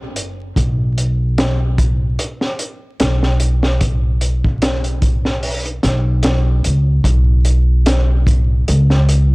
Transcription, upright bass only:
0.00 0.17 B1 medium
0.17 0.53 F#1 loud
0.57 2.15 B1 medium
3.01 5.81 B1 medium
5.84 6.62 B1 medium
6.66 7.02 C#2 medium
7.05 8.64 B1 medium
8.69 9.32 C#2 medium

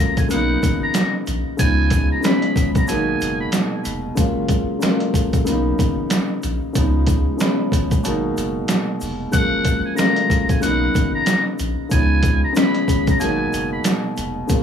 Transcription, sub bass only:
0.00 0.32 F#1 medium
0.31 0.56 B1 loud
0.63 0.89 G#1 loud
1.28 1.43 A#1 medium
1.60 2.11 C#2 loud
2.56 2.82 G#1 medium
2.89 3.14 G#1 loud
3.21 3.47 F#1 medium
3.86 4.11 F1 loud
4.18 4.69 F#1 loud
5.14 5.49 F#1 medium
5.47 5.73 B1 loud
5.79 6.05 G#1 loud
6.44 6.59 A#1 loud
6.76 7.27 C#2 loud
7.72 7.98 G#1 medium
8.05 8.31 G#1 loud
8.37 8.63 F#1 medium
9.02 9.27 F1 loud
9.34 9.85 F#1 loud
10.30 10.65 F#1 medium
10.63 10.89 B1 loud
10.95 11.21 G#1 loud
11.60 11.75 A#1 loud
11.92 12.43 C#2 loud
12.88 13.14 G#1 medium
13.21 13.47 G#1 loud
13.53 13.79 F#1 medium
14.18 14.43 F1 loud
14.50 14.63 F#1 loud

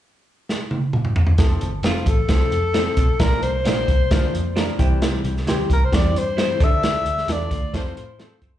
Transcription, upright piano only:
1.38 1.65 F3 medium
1.38 1.66 A3 medium
1.38 1.66 C4 medium
1.38 1.66 A4 medium
1.83 2.10 F3 medium
1.83 2.11 A3 medium
1.83 2.11 C4 medium
1.83 2.11 A4 medium
2.28 2.56 F3 medium
2.28 2.56 A3 medium
2.28 2.56 C4 medium
2.28 2.56 A4 medium
2.74 3.01 F3 medium
2.74 3.02 A3 medium
2.74 3.02 C4 medium
2.74 3.02 A4 medium
3.19 3.46 F3 medium
3.19 3.46 A#3 medium
3.19 3.47 D4 medium
3.19 3.47 A#4 medium
3.65 3.92 F3 medium
3.65 3.92 A#3 medium
3.65 3.92 D4 medium
3.65 3.93 A#4 medium
4.11 4.38 F3 medium
4.11 4.38 A#3 medium
4.11 4.38 D4 medium
4.11 4.38 F4 medium
4.56 4.79 F3 medium
4.56 4.79 A#3 medium
4.56 4.79 D4 medium
4.56 4.79 A#4 medium
4.78 5.33 E3 medium
4.78 5.33 G3 medium
4.78 5.33 C4 medium
4.78 5.34 G4 loud
5.47 5.73 E3 medium
5.47 5.74 G3 medium
5.47 5.74 C4 medium
5.47 5.74 G4 medium
5.92 6.19 E3 medium
5.92 6.19 G3 medium
5.92 6.19 C4 medium
5.92 6.19 G4 medium
6.37 6.60 E3 medium
6.37 6.60 G3 medium
6.37 6.61 C4 medium
6.37 6.61 G4 medium
6.60 7.15 F3 medium
6.60 7.15 A3 medium
6.60 7.15 D4 medium
6.60 7.15 A4 medium
7.28 7.55 F3 medium
7.28 7.55 A3 medium
7.28 7.55 D4 medium
7.28 7.55 A4 medium
7.73 8.00 F3 medium
7.73 8.00 A3 medium
7.73 8.01 C4 medium
7.73 8.01 A4 medium
8.18 8.45 F3 medium
8.18 8.46 A3 medium
8.18 8.46 C4 medium
8.18 8.46 C5 medium

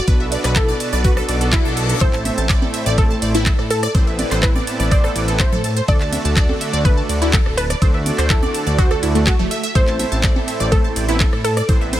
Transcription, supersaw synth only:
0.08 1.26 B2 medium
0.08 1.26 B3 medium
0.08 1.26 D4 medium
0.08 1.26 F#4 medium
0.08 1.26 A4 medium
0.08 1.26 B4 medium
1.29 1.38 B2 medium
1.29 1.38 B3 medium
1.29 1.38 D4 medium
1.29 1.38 F#4 medium
1.29 1.38 A4 medium
1.29 1.38 D5 medium
1.41 1.98 B2 medium
1.41 1.98 B3 medium
1.41 1.98 D4 medium
1.41 1.98 F#4 medium
1.41 1.98 A4 medium
1.41 1.98 D5 loud
2.01 3.32 A2 medium
2.01 3.32 A3 medium
2.01 3.32 C4 medium
2.01 3.32 E4 medium
2.01 3.32 A4 medium
2.01 3.32 C5 medium
3.35 3.48 A2 medium
3.35 3.48 B3 medium
3.35 3.48 C4 medium
3.35 3.48 E4 medium
3.35 3.48 A4 medium
3.35 3.48 B4 medium
3.95 5.25 A2 medium
3.95 5.25 B3 medium
3.95 5.25 C4 medium
3.95 5.25 E4 medium
3.95 5.25 A4 medium
3.95 5.25 B4 medium
5.28 5.41 A2 medium
5.28 5.41 B3 medium
5.28 5.41 C4 medium
5.28 5.41 E4 medium
5.28 5.41 A4 medium
5.28 5.41 B4 medium
5.88 7.19 D3 medium
5.88 7.19 A3 medium
5.88 7.19 D4 medium
5.88 7.19 F#4 medium
5.88 7.19 A4 medium
5.88 7.19 D5 medium
7.22 7.35 D3 medium
7.22 7.35 A3 medium
7.22 7.35 D4 medium
7.22 7.35 F#4 medium
7.22 7.35 A4 medium
7.22 7.35 D5 medium
7.82 9.12 D3 medium
7.82 9.12 A3 medium
7.82 9.12 D4 medium
7.82 9.12 F#4 medium
7.82 9.12 A4 medium
7.82 9.12 D5 medium
9.15 9.28 D3 medium
9.15 9.28 A3 medium
9.15 9.28 D4 medium
9.15 9.28 F#4 medium
9.15 9.28 A4 medium
9.15 9.28 D5 medium
9.75 11.06 A2 medium
9.75 11.06 A3 medium
9.75 11.06 C4 medium
9.75 11.06 E4 medium
9.75 11.06 A4 medium
9.75 11.06 C5 medium
11.09 11.22 A2 medium
11.09 11.22 B3 medium
11.09 11.22 C4 medium
11.09 11.22 E4 medium
11.09 11.22 A4 medium
11.09 11.22 B4 loud
11.69 11.99 A2 medium
11.69 11.99 B3 medium
11.69 11.99 C4 medium
11.69 11.99 E4 medium
11.69 11.99 A4 medium
11.69 11.99 B4 medium

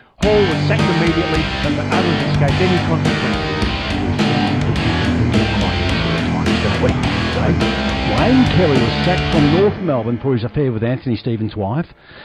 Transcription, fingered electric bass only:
0.23 0.49 G1 medium
0.51 0.77 G1 medium
0.78 1.31 D#2 medium
1.35 1.61 C2 loud
1.63 1.90 G1 medium
1.91 2.18 G1 medium
2.19 2.46 G1 medium
2.48 2.75 G1 loud
2.76 3.03 G1 medium
3.05 3.58 D#2 medium
3.62 3.88 C2 loud
3.91 4.17 G1 medium
4.18 4.45 G1 medium
4.48 4.74 G1 medium
4.76 5.02 E1 medium
5.03 5.30 E1 medium
5.33 5.85 C2 medium
5.89 6.16 A1 loud
6.17 6.44 E1 medium
6.45 6.72 E1 medium
6.73 7.00 E1 medium
7.03 7.29 E1 medium
7.30 7.57 E1 medium
7.59 8.13 C2 medium
8.18 8.71 G1 loud
8.74 9.28 D2 medium
9.33 9.59 G1 medium

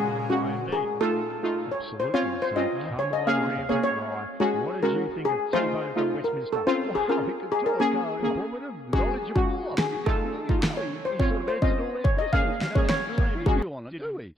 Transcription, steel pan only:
0.30 0.51 F#4 medium
0.72 0.94 G#4 medium
1.01 1.41 A4 loud
1.71 1.82 C#5 medium
2.00 2.10 C5 medium
2.14 2.25 C#5 medium
2.42 2.53 C5 medium
2.56 2.67 D#5 medium
2.99 3.10 C#5 medium
3.13 3.24 D#5 medium
3.27 3.38 F5 medium
3.69 3.80 C#5 medium
3.83 4.24 C#5 medium
4.40 4.51 G#4 medium
4.83 5.04 A#4 medium
5.25 5.47 G#4 medium
5.53 5.93 C5 medium
6.24 6.35 A#4 medium
6.52 6.63 A4 medium
6.67 6.78 C5 medium
6.95 7.06 G#4 medium
7.09 7.20 A#4 medium
7.52 7.62 G#4 medium
7.66 7.77 A#4 medium
7.80 8.20 G#4 medium
8.93 9.04 G#4 loud
9.35 9.57 F#4 medium
9.78 10.00 G#4 medium
10.06 10.46 A4 loud
10.77 10.88 C#5 medium
11.05 11.16 C5 medium
11.20 11.30 C#5 medium
11.48 11.59 C5 medium
11.62 11.73 D#5 medium
12.04 12.15 C#5 medium
12.18 12.29 D#5 medium
12.33 12.44 F5 medium
12.75 12.86 C#5 medium
12.89 13.29 C#5 medium
13.46 13.57 G#4 medium

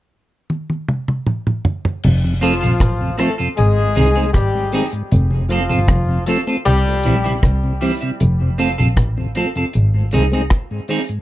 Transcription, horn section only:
2.42 3.15 F3 medium
2.42 3.16 F4 loud
3.19 3.35 A3 medium
3.19 3.35 A4 medium
3.57 4.31 G#3 loud
3.57 4.30 G#4 loud
4.34 4.89 G3 medium
4.34 4.89 G4 loud
5.50 6.23 F3 medium
5.50 6.23 F4 loud
6.26 6.43 A3 medium
6.26 6.43 A4 medium
6.65 7.39 G3 loud
6.65 7.39 G4 loud

